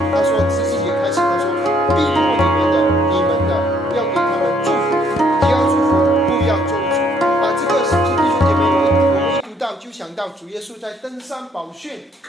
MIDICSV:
0, 0, Header, 1, 4, 480
1, 0, Start_track
1, 0, Tempo, 501253
1, 850, Time_signature, 3, 2, 24, 8
1, 9008, End_track
2, 0, Start_track
2, 0, Title_t, "Santur"
2, 0, Program_c, 0, 15
2, 0, Note_on_c, 0, 61, 47
2, 0, Note_on_c, 0, 63, 73
2, 0, Note_on_c, 0, 65, 66
2, 0, Note_on_c, 0, 68, 86
2, 1115, Note_off_c, 0, 65, 0
2, 1118, Note_on_c, 0, 65, 76
2, 1582, Note_off_c, 0, 68, 0
2, 1586, Note_on_c, 0, 68, 87
2, 1818, Note_off_c, 0, 65, 0
2, 1821, Note_on_c, 0, 65, 75
2, 2059, Note_off_c, 0, 63, 0
2, 2063, Note_on_c, 0, 63, 73
2, 2299, Note_off_c, 0, 61, 0
2, 2303, Note_on_c, 0, 61, 74
2, 3980, Note_off_c, 0, 65, 0
2, 3984, Note_on_c, 0, 65, 80
2, 4464, Note_off_c, 0, 68, 0
2, 4468, Note_on_c, 0, 68, 89
2, 4708, Note_off_c, 0, 65, 0
2, 4711, Note_on_c, 0, 65, 62
2, 4967, Note_off_c, 0, 63, 0
2, 4971, Note_on_c, 0, 63, 75
2, 5196, Note_off_c, 0, 61, 0
2, 5200, Note_on_c, 0, 61, 73
2, 5274, Note_off_c, 0, 61, 0
2, 5278, Note_on_c, 0, 61, 49
2, 5346, Note_off_c, 0, 61, 0
2, 5350, Note_on_c, 0, 61, 52
2, 5417, Note_off_c, 0, 61, 0
2, 5421, Note_on_c, 0, 61, 46
2, 5492, Note_off_c, 0, 61, 0
2, 5496, Note_on_c, 0, 61, 39
2, 5572, Note_off_c, 0, 61, 0
2, 5576, Note_on_c, 0, 61, 38
2, 5641, Note_off_c, 0, 61, 0
2, 5645, Note_on_c, 0, 61, 54
2, 5732, Note_off_c, 0, 61, 0
2, 5736, Note_on_c, 0, 61, 47
2, 5792, Note_off_c, 0, 61, 0
2, 5796, Note_on_c, 0, 61, 50
2, 6900, Note_off_c, 0, 65, 0
2, 6904, Note_on_c, 0, 65, 78
2, 7365, Note_off_c, 0, 68, 0
2, 7369, Note_on_c, 0, 68, 101
2, 7584, Note_off_c, 0, 65, 0
2, 7588, Note_on_c, 0, 65, 76
2, 7827, Note_off_c, 0, 63, 0
2, 7830, Note_on_c, 0, 63, 78
2, 8060, Note_off_c, 0, 61, 0
2, 8064, Note_on_c, 0, 61, 74
2, 8140, Note_off_c, 0, 61, 0
2, 8144, Note_on_c, 0, 61, 48
2, 8198, Note_off_c, 0, 61, 0
2, 8202, Note_on_c, 0, 61, 53
2, 8279, Note_off_c, 0, 61, 0
2, 8283, Note_on_c, 0, 61, 42
2, 8343, Note_off_c, 0, 61, 0
2, 8347, Note_on_c, 0, 61, 48
2, 8416, Note_off_c, 0, 61, 0
2, 8420, Note_on_c, 0, 61, 41
2, 8486, Note_off_c, 0, 61, 0
2, 8490, Note_on_c, 0, 61, 49
2, 8570, Note_off_c, 0, 61, 0
2, 8574, Note_on_c, 0, 61, 48
2, 8625, Note_off_c, 0, 61, 0
2, 8629, Note_on_c, 0, 61, 58
2, 9008, Note_off_c, 0, 61, 0
2, 9008, Note_off_c, 0, 63, 0
2, 9008, Note_off_c, 0, 65, 0
2, 9008, Note_off_c, 0, 68, 0
2, 9008, End_track
3, 0, Start_track
3, 0, Title_t, "Tanpura"
3, 0, Program_c, 1, 104
3, 0, Note_on_c, 1, 37, 55
3, 0, Note_on_c, 1, 44, 57
3, 0, Note_on_c, 1, 49, 47
3, 124, Note_off_c, 1, 37, 0
3, 128, Note_on_c, 1, 37, 55
3, 723, Note_off_c, 1, 44, 0
3, 727, Note_on_c, 1, 44, 53
3, 1315, Note_off_c, 1, 49, 0
3, 1315, Note_on_c, 1, 49, 48
3, 1916, Note_off_c, 1, 49, 0
3, 1916, Note_on_c, 1, 49, 66
3, 2480, Note_off_c, 1, 37, 0
3, 2484, Note_on_c, 1, 37, 52
3, 3086, Note_off_c, 1, 44, 0
3, 3090, Note_on_c, 1, 44, 50
3, 3677, Note_off_c, 1, 49, 0
3, 3677, Note_on_c, 1, 49, 53
3, 4278, Note_off_c, 1, 49, 0
3, 4278, Note_on_c, 1, 49, 48
3, 4876, Note_off_c, 1, 37, 0
3, 4880, Note_on_c, 1, 37, 48
3, 5189, Note_off_c, 1, 44, 0
3, 5193, Note_on_c, 1, 44, 47
3, 5778, Note_off_c, 1, 49, 0
3, 5778, Note_on_c, 1, 49, 55
3, 6370, Note_off_c, 1, 49, 0
3, 6370, Note_on_c, 1, 49, 55
3, 6942, Note_off_c, 1, 37, 0
3, 6945, Note_on_c, 1, 37, 54
3, 7553, Note_off_c, 1, 44, 0
3, 7557, Note_on_c, 1, 44, 52
3, 8130, Note_off_c, 1, 49, 0
3, 8130, Note_on_c, 1, 49, 58
3, 8706, Note_off_c, 1, 49, 0
3, 8706, Note_on_c, 1, 49, 57
3, 9008, Note_off_c, 1, 37, 0
3, 9008, Note_off_c, 1, 44, 0
3, 9008, Note_off_c, 1, 49, 0
3, 9008, End_track
4, 0, Start_track
4, 0, Title_t, "Tabla"
4, 125, Note_on_c, 9, 60, 58
4, 221, Note_off_c, 9, 60, 0
4, 370, Note_on_c, 9, 63, 64
4, 370, Note_on_c, 9, 64, 63
4, 466, Note_off_c, 9, 63, 0
4, 466, Note_off_c, 9, 64, 0
4, 850, Note_on_c, 9, 60, 72
4, 946, Note_off_c, 9, 60, 0
4, 1337, Note_on_c, 9, 63, 66
4, 1432, Note_off_c, 9, 63, 0
4, 1572, Note_on_c, 9, 60, 56
4, 1668, Note_off_c, 9, 60, 0
4, 1807, Note_on_c, 9, 63, 68
4, 1807, Note_on_c, 9, 64, 61
4, 1902, Note_off_c, 9, 63, 0
4, 1902, Note_off_c, 9, 64, 0
4, 2289, Note_on_c, 9, 60, 103
4, 2289, Note_on_c, 9, 64, 78
4, 2385, Note_off_c, 9, 60, 0
4, 2385, Note_off_c, 9, 64, 0
4, 2773, Note_on_c, 9, 63, 65
4, 2773, Note_on_c, 9, 64, 64
4, 2869, Note_off_c, 9, 63, 0
4, 2869, Note_off_c, 9, 64, 0
4, 3013, Note_on_c, 9, 60, 56
4, 3109, Note_off_c, 9, 60, 0
4, 3254, Note_on_c, 9, 63, 63
4, 3254, Note_on_c, 9, 64, 64
4, 3350, Note_off_c, 9, 63, 0
4, 3350, Note_off_c, 9, 64, 0
4, 3742, Note_on_c, 9, 62, 81
4, 3837, Note_off_c, 9, 62, 0
4, 3983, Note_on_c, 9, 62, 48
4, 4079, Note_off_c, 9, 62, 0
4, 4221, Note_on_c, 9, 63, 64
4, 4317, Note_off_c, 9, 63, 0
4, 4461, Note_on_c, 9, 60, 50
4, 4557, Note_off_c, 9, 60, 0
4, 4701, Note_on_c, 9, 62, 66
4, 4796, Note_off_c, 9, 62, 0
4, 4825, Note_on_c, 9, 62, 55
4, 4921, Note_off_c, 9, 62, 0
4, 4945, Note_on_c, 9, 37, 61
4, 5041, Note_off_c, 9, 37, 0
4, 5075, Note_on_c, 9, 62, 53
4, 5171, Note_off_c, 9, 62, 0
4, 5192, Note_on_c, 9, 60, 96
4, 5192, Note_on_c, 9, 64, 87
4, 5288, Note_off_c, 9, 60, 0
4, 5288, Note_off_c, 9, 64, 0
4, 5665, Note_on_c, 9, 63, 75
4, 5665, Note_on_c, 9, 64, 64
4, 5761, Note_off_c, 9, 63, 0
4, 5761, Note_off_c, 9, 64, 0
4, 5902, Note_on_c, 9, 60, 58
4, 5998, Note_off_c, 9, 60, 0
4, 6019, Note_on_c, 9, 37, 54
4, 6114, Note_off_c, 9, 37, 0
4, 6136, Note_on_c, 9, 63, 70
4, 6136, Note_on_c, 9, 64, 67
4, 6231, Note_off_c, 9, 63, 0
4, 6231, Note_off_c, 9, 64, 0
4, 6376, Note_on_c, 9, 60, 59
4, 6471, Note_off_c, 9, 60, 0
4, 6618, Note_on_c, 9, 60, 78
4, 6713, Note_off_c, 9, 60, 0
4, 6864, Note_on_c, 9, 60, 51
4, 6959, Note_off_c, 9, 60, 0
4, 7101, Note_on_c, 9, 63, 74
4, 7197, Note_off_c, 9, 63, 0
4, 7338, Note_on_c, 9, 60, 57
4, 7434, Note_off_c, 9, 60, 0
4, 7581, Note_on_c, 9, 60, 77
4, 7581, Note_on_c, 9, 64, 59
4, 7677, Note_off_c, 9, 60, 0
4, 7677, Note_off_c, 9, 64, 0
4, 7817, Note_on_c, 9, 62, 59
4, 7912, Note_off_c, 9, 62, 0
4, 8051, Note_on_c, 9, 60, 96
4, 8051, Note_on_c, 9, 64, 92
4, 8147, Note_off_c, 9, 60, 0
4, 8147, Note_off_c, 9, 64, 0
4, 8531, Note_on_c, 9, 63, 69
4, 8531, Note_on_c, 9, 64, 68
4, 8627, Note_off_c, 9, 63, 0
4, 8627, Note_off_c, 9, 64, 0
4, 8772, Note_on_c, 9, 60, 56
4, 8868, Note_off_c, 9, 60, 0
4, 9008, End_track
0, 0, End_of_file